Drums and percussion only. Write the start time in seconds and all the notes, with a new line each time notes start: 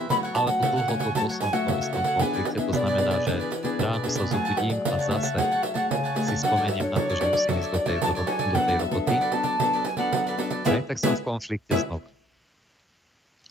0.10 pandeiro
0.24 pandeiro
0.35 pandeiro
0.47 pandeiro
0.63 pandeiro
0.77 pandeiro
0.88 pandeiro
1.00 pandeiro
1.15 pandeiro
1.29 pandeiro
1.40 pandeiro
1.53 pandeiro
1.68 pandeiro
1.82 pandeiro
1.93 pandeiro
2.04 pandeiro
2.19 pandeiro
2.33 pandeiro
2.45 pandeiro
2.58 pandeiro
2.73 pandeiro
2.87 pandeiro
2.98 pandeiro
3.11 pandeiro
3.27 pandeiro
3.41 pandeiro
3.52 pandeiro
3.65 pandeiro
3.79 pandeiro
3.93 pandeiro
4.04 pandeiro
4.16 pandeiro
4.31 pandeiro
4.46 pandeiro
4.57 pandeiro
4.70 pandeiro
4.85 pandeiro
4.99 pandeiro
5.11 pandeiro
5.23 pandeiro
5.38 pandeiro
5.52 pandeiro
5.63 pandeiro
5.75 pandeiro
5.91 pandeiro
6.05 pandeiro
6.16 pandeiro
6.28 pandeiro
6.43 pandeiro
6.57 pandeiro
6.68 pandeiro
6.80 pandeiro
6.96 pandeiro
7.10 pandeiro
7.21 pandeiro
7.33 pandeiro
7.49 pandeiro
7.63 pandeiro
7.74 pandeiro
7.86 pandeiro
8.02 pandeiro
8.16 pandeiro
8.27 pandeiro
8.39 pandeiro
8.55 pandeiro
8.69 pandeiro
8.79 pandeiro
8.91 pandeiro
9.07 pandeiro
9.22 pandeiro
9.32 pandeiro
9.44 pandeiro
9.60 pandeiro
9.74 pandeiro
9.84 pandeiro
9.97 pandeiro
10.12 pandeiro
10.27 pandeiro
10.39 pandeiro
10.51 pandeiro
10.66 pandeiro
11.03 pandeiro
11.71 pandeiro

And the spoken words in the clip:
alebo dlhodobo som v tom istom konflikte. To znamená, že ráno sa zobudím a zase si spomeniem na to, že musím ísť do tej, do, do tej roboty. Hej, tak som v konflikte znova.